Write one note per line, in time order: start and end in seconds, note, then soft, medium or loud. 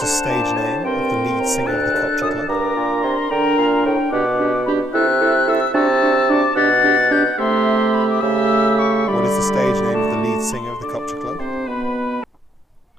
0.00 0.14 D3 medium
0.00 0.87 D4 medium
0.00 0.85 C5 medium
0.00 0.28 F#5 medium
0.00 0.84 A5 loud
0.29 0.56 A#2 medium
0.29 0.59 D5 medium
0.56 0.86 A2 medium
0.56 0.84 A5 medium
0.84 1.13 G2 medium
0.84 1.68 C4 medium
0.84 1.68 A#4 medium
0.84 1.68 G5 medium
0.84 1.42 C6 medium
1.12 1.41 F2 medium
1.40 1.66 D#2 medium
1.40 1.68 A#5 medium
1.67 1.93 D2 medium
1.67 2.49 D4 medium
1.67 2.49 A4 medium
1.67 2.49 A5 medium
1.67 2.21 F#6 loud
1.94 2.06 D#2 medium
2.21 2.34 F#2 medium
2.21 2.28 D#6 loud
2.48 2.76 G2 medium
2.48 3.30 D4 medium
2.48 3.30 A#4 medium
2.48 3.30 A#5 medium
2.48 3.04 D6 loud
2.76 3.03 A#2 medium
3.03 3.16 C3 medium
3.03 3.32 C6 loud
3.30 3.57 D3 medium
3.30 4.11 D4 medium
3.30 3.96 A#4 loud
3.30 3.57 G5 medium
3.30 3.85 A#5 loud
3.58 3.85 A#2 loud
3.58 3.85 F5 medium
3.85 3.98 A2 medium
3.85 4.12 G5 medium
4.11 4.85 B2 loud
4.11 4.24 D4 medium
4.11 4.25 G4 medium
4.11 4.66 F#5 loud
4.11 4.62 D6 loud
4.40 4.52 D4 medium
4.40 4.53 G4 medium
4.66 4.80 D4 medium
4.66 4.79 G4 medium
4.66 4.72 B5 loud
4.93 5.65 C3 loud
4.93 5.06 E4 medium
4.93 5.07 A4 loud
4.93 5.71 E5 loud
4.93 5.51 F#6 loud
5.21 5.33 E4 medium
5.21 5.33 A4 loud
5.48 5.60 E4 medium
5.48 5.60 A4 loud
5.48 5.74 E6 loud
5.74 6.47 C3 loud
5.74 5.87 D4 loud
5.74 5.87 F#4 loud
5.74 6.55 A5 loud
5.74 6.31 E6 loud
6.02 6.14 D4 medium
6.02 6.14 F#4 medium
6.30 6.42 D4 loud
6.30 6.42 F#4 medium
6.30 6.56 D6 loud
6.56 7.29 B2 loud
6.56 6.69 D4 medium
6.56 6.69 G4 loud
6.56 7.40 F#5 loud
6.56 7.14 A6 loud
6.84 6.97 D4 medium
6.84 6.97 G4 loud
7.11 7.24 D4 loud
7.11 7.23 G4 medium
7.11 7.39 G6 loud
7.38 8.19 C3 loud
7.38 8.19 A3 medium
7.38 8.18 G4 loud
7.38 8.22 E5 loud
7.38 7.96 C6 loud
7.94 8.09 B5 loud
8.10 8.22 D6 loud
8.21 9.09 C#3 loud
8.21 9.09 A3 loud
8.21 9.06 G4 loud
8.21 9.06 E5 loud
8.21 8.80 E6 loud
8.79 9.09 C#6 loud
9.07 10.53 D3 medium
9.07 9.96 G3 medium
9.07 9.96 G4 medium
9.07 10.36 D5 medium
9.07 9.93 B5 loud
9.94 10.54 A3 medium
9.94 10.54 F#4 medium
9.94 10.54 A5 medium
10.53 10.84 C6 loud
10.82 11.41 D3 medium
10.82 11.36 D4 medium
10.82 11.41 D5 medium
10.82 11.36 D5 medium
10.82 11.38 D6 medium
11.38 11.67 C3 medium
11.38 11.68 C4 medium
11.38 11.69 C5 medium
11.38 11.70 C5 medium
11.38 11.45 C6 medium
11.66 12.22 B2 medium
11.66 12.22 B3 medium
11.66 12.24 B4 medium
11.66 12.22 B4 medium
11.66 12.21 B5 medium